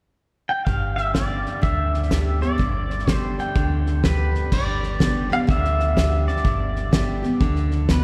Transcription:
0.49 G5
0.65 G1 G2 F5, kick, snare
0.96 E5, snare
1.14 D3 G3 B3 G4 D5, kick, snare, hi-hat pedal
1.46 snare
1.62 D2 D3 E5, kick, snare
1.94 snare
2.03 snare
2.11 D3 G3 B3 G4, kick, snare, hi-hat pedal
2.41 B3 G4 D5, snare
2.58 G1 G2, kick, snare
2.90 snare
2.99 snare
3.07 D3 G3 B3 G4, kick, snare, hi-hat pedal
3.12 C5
3.38 G5, snare
3.55 D2 D3, kick, snare
3.86 snare
4.03 D3 G3 B3 G4 B4, kick, snare, hi-hat pedal
4.35 snare
4.52 G1 G2 D5, kick, snare, crash
4.83 snare
4.99 D3 G3 B3 G4, kick, snare, hi-hat pedal
5.30 B3 G4 F5, snare
5.47 D2 D3 E5, kick, snare
5.65 snare
5.80 snare
5.96 D3 G3 B3 G4, kick, snare, hi-hat pedal
6.28 D5, snare
6.36 snare
6.44 G1 G2, kick, snare
6.76 snare
6.91 D3 G3 B3 G4, kick, snare, hi-hat pedal
7.22 B3 G4, snare
7.40 D2 D3, kick, snare
7.56 snare
7.71 snare
7.88 D3 G3 B3 G4 B4, kick, snare, hi-hat pedal

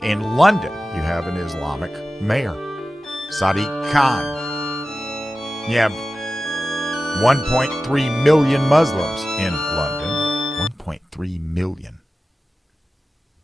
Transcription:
Already playing: A#2 D4
0.17 A2 G4 A5
0.69 G4 G5
1.22 C#3 F5
1.48 E5
1.73 D3 F4 D5
2.26 A4
2.53 G4
2.78 F4
3.05 D4 A6
3.31 D3 D4 G6
3.57 F6
3.83 G6
4.35 D4 F6
4.86 A2 C#4 E6
5.38 C#4 C#6
5.63 D6
5.90 C#4 C#6
6.16 G#6
6.42 E2 D4
6.93 F#6
7.45 D4 E6
7.71 C#6
7.95 A2 D4 D6
8.47 C#6
8.98 E4 C#6
9.24 E6
9.51 D3 D4 F6
10.01 D4 A6
10.53 D4 A6

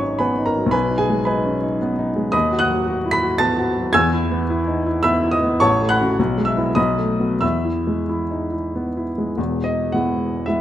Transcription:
Already playing: G#1 F#3 C#4 B4 C#5 D#5 G#5 B5 C#6 D#6
0.00 D#4
0.19 B3 B4 G#5 B5
0.38 D#4
0.46 A#4 A#5
0.56 F#3
0.66 B1
0.71 B4 G#5 B5
0.90 D#4
0.98 G#4 G#5
1.09 G#3
1.25 D#4 B4 G#5 B5
1.44 C#4
1.63 D#4
1.82 B3
1.99 D#4
2.16 G#3
2.32 D#2 D#5 B5 D#6
2.51 F#4
2.59 F#5 D#6 F#6
2.69 F#3
2.87 F#4
3.06 E4
3.11 B5 B6
3.23 F#4
3.38 B3 A5 A6
3.58 F#4
3.77 F#3
3.93 E2 G#5 E6 G#6
4.13 E4
4.32 B3
4.50 E4
4.68 D#4
4.87 E4
5.03 B3 E5 B5 E6
5.23 E4
5.31 D#5 D#6
5.42 B3
5.60 A1 C#5 A5 C#6
5.81 A3
5.89 F#5 B5 F#6
6.00 C#4 F#4
6.19 B1
6.38 G#3
6.45 E5 E6
6.57 B3 E4
6.75 B1 D#5 B5 D#6
6.98 A3
7.19 B3 F#4
7.41 E2 E5 B5 E6
7.65 E4
7.87 G#3
8.09 E4
8.31 D#4
8.52 E4
8.75 B3
8.97 E4
9.18 G#3
9.37 E1 E2
9.64 D#5
9.92 G#3 B3 E4 F#5
10.46 G#3 B3 E4 E5

